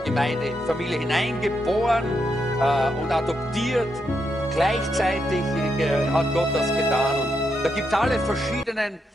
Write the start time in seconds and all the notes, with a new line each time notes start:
0.04 B1 B2 F#3 G#3 F#4 G#4 B4 D#5 B5
1.04 G#4 G#5
2.02 D#3 F#4 G#4 B4 G#5 B5
2.53 F#5
3.01 G#4 E5 G#5
3.55 D#5
4.06 C#2 C#3 E3 G#3 E4 G#4 C#5 E5 C#6
4.59 F#5
5.10 G#5
5.57 D#5 D#6
6.06 C#4 E4 G#4 E5 E6
6.57 G#5
7.07 E5
7.53 D#5 F#5 D#6
8.01 C#2 C#3 E3 B3 E4 B4 C#5 E5 C#6
8.54 G#5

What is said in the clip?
Gemeindefamilie hineingeboren äh, und adoptiert. Und gleichzeitig hat Gott das getan. Und da gibt es alle verschiedenen,